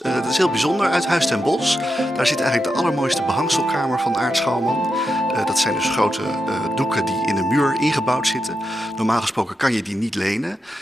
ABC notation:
X:1
M:4/4
L:1/16
Q:"Swing" 1/4=155
K:Am
V:1 name="Flute"
g2 a2 a2 g2 g3 f e2 g2 | f3 e f2 d2 e3 d c2 c2 | g2 a2 a2 g2 g3 f e2 g g | a2 b2 a3 g a6 z2 |
a16- | a16 |]
V:2 name="Twelve-string acoustic guitar"
[A,,E,G,CEA]2 [G,CEA]2 [A,,E,G,CEA]2 [G,CEA]2 [G,CEA]2 [G,CEA]2 [A,,E,G,CEA]2 [G,CEA]2 | [D,A,CFc]2 [CFc]2 [D,A,CFc]2 [CFc]2 [A,CFc]2 [CFc]2 [D,A,CFc]2 [CFc]2 | [E,G,EGB]2 [EGB]2 [E,G,EGB]2 [EGB]2 [G,EGB]2 [EGB]2 [E,G,EGB]2 [EGB]2 | [A,,E,A,CEc]2 [A,CEc]2 [A,,E,A,CEc]2 [A,CEc]2 [A,CEc]2 [A,CEc]2 [A,,E,A,CEc]2 [A,CEc]2 |
[A,,E,A,CEc]16- | [A,,E,A,CEc]16 |]